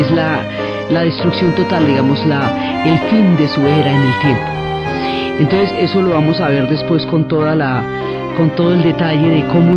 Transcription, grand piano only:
0, 0, Header, 1, 2, 480
1, 0, Start_track
1, 0, Key_signature, -3, "minor"
1, 0, Tempo, 611621
1, 932, Time_signature, 2, 2, 24, 8
1, 3812, Tempo, 634921
1, 5732, Tempo, 611621
1, 7565, End_track
2, 0, Start_track
2, 0, Title_t, "Grand piano"
2, 0, Program_c, 0, 0
2, 0, Note_on_c, 0, 44, 52
2, 103, Control_c, 0, 64, 127
2, 441, Note_off_c, 0, 44, 0
2, 454, Note_on_c, 0, 63, 43
2, 458, Note_on_c, 0, 68, 49
2, 461, Note_on_c, 0, 72, 47
2, 901, Note_off_c, 0, 63, 0
2, 904, Note_off_c, 0, 68, 0
2, 905, Note_off_c, 0, 72, 0
2, 934, Note_on_c, 0, 43, 61
2, 936, Note_on_c, 0, 63, 44
2, 940, Note_on_c, 0, 70, 46
2, 944, Note_on_c, 0, 73, 47
2, 948, Control_c, 0, 64, 0
2, 1073, Control_c, 0, 64, 127
2, 1382, Note_off_c, 0, 63, 0
2, 1384, Note_off_c, 0, 70, 0
2, 1386, Note_off_c, 0, 73, 0
2, 1398, Note_off_c, 0, 43, 0
2, 1409, Note_on_c, 0, 63, 47
2, 1411, Note_on_c, 0, 44, 70
2, 1416, Note_on_c, 0, 68, 46
2, 1421, Note_on_c, 0, 72, 44
2, 1424, Control_c, 0, 64, 0
2, 1530, Control_c, 0, 64, 127
2, 1858, Note_off_c, 0, 63, 0
2, 1862, Note_off_c, 0, 68, 0
2, 1864, Note_off_c, 0, 72, 0
2, 1876, Note_off_c, 0, 44, 0
2, 1889, Note_on_c, 0, 41, 65
2, 1906, Control_c, 0, 64, 0
2, 2035, Control_c, 0, 64, 127
2, 2351, Note_off_c, 0, 41, 0
2, 2364, Note_on_c, 0, 62, 47
2, 2369, Note_on_c, 0, 68, 49
2, 2370, Note_on_c, 0, 72, 52
2, 2814, Note_off_c, 0, 62, 0
2, 2816, Note_off_c, 0, 68, 0
2, 2817, Note_off_c, 0, 72, 0
2, 2847, Note_on_c, 0, 43, 63
2, 2847, Note_on_c, 0, 62, 44
2, 2851, Note_on_c, 0, 67, 46
2, 2857, Note_on_c, 0, 71, 44
2, 2860, Control_c, 0, 64, 0
2, 3001, Control_c, 0, 64, 127
2, 3297, Note_off_c, 0, 62, 0
2, 3299, Note_off_c, 0, 67, 0
2, 3302, Note_off_c, 0, 71, 0
2, 3314, Note_off_c, 0, 43, 0
2, 3326, Note_on_c, 0, 63, 41
2, 3327, Note_on_c, 0, 39, 62
2, 3330, Note_on_c, 0, 67, 39
2, 3336, Note_on_c, 0, 72, 44
2, 3343, Control_c, 0, 64, 0
2, 3450, Control_c, 0, 64, 127
2, 3778, Note_off_c, 0, 63, 0
2, 3780, Note_off_c, 0, 67, 0
2, 3783, Note_off_c, 0, 72, 0
2, 3795, Note_off_c, 0, 39, 0
2, 3808, Note_on_c, 0, 41, 54
2, 3809, Note_on_c, 0, 61, 41
2, 3814, Note_on_c, 0, 65, 41
2, 3818, Note_on_c, 0, 68, 43
2, 3825, Control_c, 0, 64, 0
2, 3947, Control_c, 0, 64, 127
2, 4250, Note_off_c, 0, 61, 0
2, 4253, Note_off_c, 0, 65, 0
2, 4255, Note_off_c, 0, 68, 0
2, 4266, Note_off_c, 0, 41, 0
2, 4283, Note_on_c, 0, 43, 47
2, 4285, Note_on_c, 0, 59, 35
2, 4289, Note_on_c, 0, 62, 38
2, 4291, Note_on_c, 0, 67, 38
2, 4297, Control_c, 0, 64, 0
2, 4438, Control_c, 0, 64, 127
2, 4734, Note_off_c, 0, 59, 0
2, 4736, Note_off_c, 0, 62, 0
2, 4737, Note_off_c, 0, 67, 0
2, 4749, Note_off_c, 0, 43, 0
2, 4758, Note_on_c, 0, 36, 43
2, 4776, Control_c, 0, 64, 0
2, 4905, Control_c, 0, 64, 127
2, 5232, Note_off_c, 0, 36, 0
2, 5239, Note_on_c, 0, 60, 30
2, 5243, Note_on_c, 0, 63, 30
2, 5246, Note_on_c, 0, 67, 33
2, 5697, Note_off_c, 0, 60, 0
2, 5698, Note_off_c, 0, 63, 0
2, 5700, Note_off_c, 0, 67, 0
2, 5728, Note_on_c, 0, 36, 39
2, 5748, Control_c, 0, 64, 0
2, 5897, Control_c, 0, 64, 127
2, 6199, Note_off_c, 0, 36, 0
2, 6213, Note_on_c, 0, 60, 30
2, 6214, Note_on_c, 0, 63, 32
2, 6219, Note_on_c, 0, 67, 34
2, 6664, Note_off_c, 0, 60, 0
2, 6665, Note_off_c, 0, 63, 0
2, 6667, Note_off_c, 0, 67, 0
2, 6697, Note_on_c, 0, 35, 43
2, 6697, Note_on_c, 0, 62, 33
2, 6700, Note_on_c, 0, 65, 31
2, 6706, Note_on_c, 0, 67, 33
2, 6711, Control_c, 0, 64, 0
2, 6849, Control_c, 0, 64, 127
2, 7144, Note_off_c, 0, 62, 0
2, 7145, Note_off_c, 0, 65, 0
2, 7148, Note_off_c, 0, 67, 0
2, 7161, Note_off_c, 0, 35, 0
2, 7171, Note_on_c, 0, 36, 49
2, 7174, Note_on_c, 0, 60, 30
2, 7177, Note_on_c, 0, 63, 32
2, 7182, Note_on_c, 0, 67, 36
2, 7191, Control_c, 0, 64, 0
2, 7316, Control_c, 0, 64, 127
2, 7565, Note_off_c, 0, 36, 0
2, 7565, Note_off_c, 0, 60, 0
2, 7565, Note_off_c, 0, 63, 0
2, 7565, Note_off_c, 0, 67, 0
2, 7565, End_track
0, 0, End_of_file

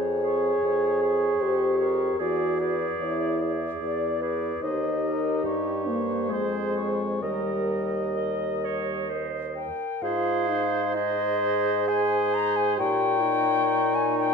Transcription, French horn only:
0, 0, Header, 1, 2, 480
1, 0, Start_track
1, 0, Key_signature, -4, "major"
1, 0, Tempo, 796813
1, 1322, Time_signature, 3, 2, 24, 8
1, 2293, Tempo, 818554
1, 3253, Tempo, 863309
1, 3733, Tempo, 927357
1, 7886, End_track
2, 0, Start_track
2, 0, Title_t, "French horn"
2, 0, Program_c, 0, 60
2, 0, Note_on_c, 0, 68, 78
2, 854, Note_on_c, 0, 67, 75
2, 863, Note_off_c, 0, 68, 0
2, 1323, Note_off_c, 0, 67, 0
2, 1326, Note_on_c, 0, 66, 63
2, 1653, Note_off_c, 0, 66, 0
2, 1808, Note_on_c, 0, 64, 63
2, 2269, Note_off_c, 0, 64, 0
2, 2769, Note_on_c, 0, 63, 70
2, 3488, Note_on_c, 0, 58, 55
2, 3497, Note_off_c, 0, 63, 0
2, 3727, Note_on_c, 0, 56, 51
2, 3735, Note_off_c, 0, 58, 0
2, 4204, Note_off_c, 0, 56, 0
2, 4207, Note_on_c, 0, 55, 51
2, 5159, Note_off_c, 0, 55, 0
2, 5659, Note_on_c, 0, 65, 62
2, 5899, Note_on_c, 0, 63, 52
2, 5907, Note_off_c, 0, 65, 0
2, 6138, Note_on_c, 0, 68, 74
2, 6146, Note_off_c, 0, 63, 0
2, 7076, Note_off_c, 0, 68, 0
2, 7079, Note_on_c, 0, 67, 66
2, 7315, Note_on_c, 0, 63, 63
2, 7323, Note_off_c, 0, 67, 0
2, 7886, Note_off_c, 0, 63, 0
2, 7886, End_track
0, 0, End_of_file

